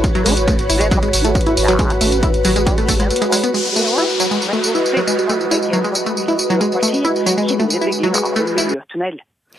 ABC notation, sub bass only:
X:1
M:4/4
L:1/16
Q:1/4=137
K:G#phr
V:1 name="Sub bass" clef=bass
z G,,, G,,, G,,, z G,,, G,,, G,,, z G,,, G,,, G,,, z G,,, G,,, G,,, | z G,,, G,,, G,,, z G,,, G,,, G,,, z G,,, G,,, G,,, z4 | z16 | z16 |
z16 |]